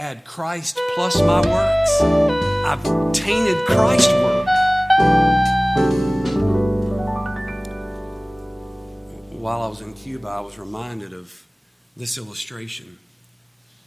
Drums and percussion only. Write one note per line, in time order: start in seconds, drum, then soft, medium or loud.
1.14 open hi-hat soft
1.43 kick medium
1.43 ride medium
1.86 open hi-hat soft
1.99 open hi-hat soft
2.42 open hi-hat soft
2.85 closed hi-hat soft
3.14 open hi-hat soft
3.27 open hi-hat soft
3.69 open hi-hat soft
3.98 snare medium
3.98 ride medium
4.56 open hi-hat soft
5.00 open hi-hat soft
5.45 closed hi-hat soft
5.77 open hi-hat soft
5.91 open hi-hat soft
6.24 snare soft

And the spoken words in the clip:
add Christ plus my works, I've tainted Christ's work. While I was in Cuba, I was reminded of this illustration.